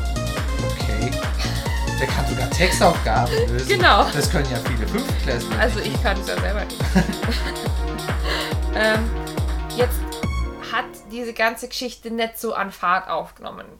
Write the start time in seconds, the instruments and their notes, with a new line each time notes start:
Already playing: analog synth pad C#3 A#3 C#4, supersaw synth F5
0.05 closed hi-hat, tambourine
0.16 fm bass A#1, supersaw synth D#5, open hi-hat
0.27 closed hi-hat, tambourine
0.37 kick, clap, closed hi-hat, tambourine
0.48 supersaw synth C5, closed hi-hat, tambourine
0.59 fm bass A#1, open hi-hat
0.69 closed hi-hat, tambourine
0.80 supersaw synth F5, kick, closed hi-hat, tambourine
0.91 closed hi-hat, tambourine
1.02 fm bass A#1, open hi-hat
1.12 supersaw synth D#5, closed hi-hat, tambourine
1.23 kick, clap, closed hi-hat, tambourine
1.34 closed hi-hat, tambourine
1.44 fm bass A#1, open hi-hat
1.55 closed hi-hat, tambourine
1.65 supersaw synth A#5, kick, closed hi-hat, tambourine
1.77 closed hi-hat, tambourine
1.87 fm bass A#1, supersaw synth A5, open hi-hat
1.98 closed hi-hat, tambourine
2.09 kick, clap, closed hi-hat, tambourine
2.19 supersaw synth F5, closed hi-hat, tambourine
2.30 fm bass A#1, open hi-hat
2.40 closed hi-hat, tambourine
2.51 supersaw synth A#5, kick, closed hi-hat, tambourine
2.62 clap, closed hi-hat, tambourine
2.73 fm bass A#1, open hi-hat
2.84 supersaw synth C6, closed hi-hat, tambourine
2.94 kick, clap, closed hi-hat, tambourine
3.04 closed hi-hat, tambourine
3.16 fm bass A#1, open hi-hat
3.26 closed hi-hat, tambourine
3.37 analog synth pad F3 A3 C4, kick, closed hi-hat, tambourine
3.48 closed hi-hat, tambourine
3.59 open hi-hat
3.70 closed hi-hat, tambourine
3.80 kick, clap, closed hi-hat, tambourine
3.91 closed hi-hat, tambourine
4.02 open hi-hat
4.12 closed hi-hat, tambourine
4.23 kick, closed hi-hat, tambourine
4.33 closed hi-hat, tambourine
4.45 open hi-hat
4.55 closed hi-hat, tambourine
4.66 kick, clap, closed hi-hat, tambourine
4.76 closed hi-hat, tambourine
4.88 open hi-hat
4.98 closed hi-hat, tambourine
5.09 kick, closed hi-hat, tambourine
5.19 closed hi-hat, tambourine
5.30 open hi-hat
5.41 closed hi-hat, tambourine
5.52 kick, clap, closed hi-hat, tambourine
5.62 closed hi-hat, tambourine
5.73 open hi-hat
5.84 closed hi-hat, tambourine
5.95 kick, closed hi-hat, tambourine
6.05 clap, closed hi-hat, tambourine
6.16 open hi-hat
6.27 closed hi-hat, tambourine
6.37 kick, clap, closed hi-hat, tambourine
6.48 closed hi-hat, tambourine
6.59 open hi-hat
6.70 closed hi-hat, tambourine
6.80 analog synth pad D#3 D#4 F4 F#4 A#4, kick, closed hi-hat, tambourine
6.91 closed hi-hat, tambourine
7.02 open hi-hat
7.13 closed hi-hat, tambourine
7.23 kick, clap, closed hi-hat, tambourine
7.33 closed hi-hat, tambourine
7.45 open hi-hat
7.55 closed hi-hat, tambourine
7.66 kick, closed hi-hat, tambourine
7.76 closed hi-hat, tambourine
7.87 open hi-hat
7.98 closed hi-hat, tambourine
8.09 kick, clap, closed hi-hat, tambourine
8.19 closed hi-hat, tambourine
8.30 open hi-hat
8.41 closed hi-hat, tambourine
8.51 kick, closed hi-hat, tambourine
8.62 closed hi-hat, tambourine
8.73 open hi-hat
8.84 closed hi-hat, tambourine
8.94 kick, clap, closed hi-hat, tambourine
9.05 closed hi-hat, tambourine
9.16 open hi-hat
9.27 closed hi-hat, tambourine
9.37 kick, closed hi-hat, tambourine
9.48 clap, closed hi-hat, tambourine
9.59 open hi-hat
9.70 closed hi-hat, tambourine
9.80 kick, clap, closed hi-hat, tambourine
9.91 closed hi-hat, tambourine
10.02 open hi-hat
10.12 closed hi-hat, tambourine
10.23 fm bass A#1, analog synth pad A#2 A#3 C#4 F4 C5, supersaw synth C#6, kick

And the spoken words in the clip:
Okay. Der kann sogar Textaufgaben lösen. Genau. Das können ja viele Fünftklässler Also nicht. ich kann es ja selber nicht. ähm, jetzt hat diese ganze Geschichte nicht so an Fahrt aufgenommen.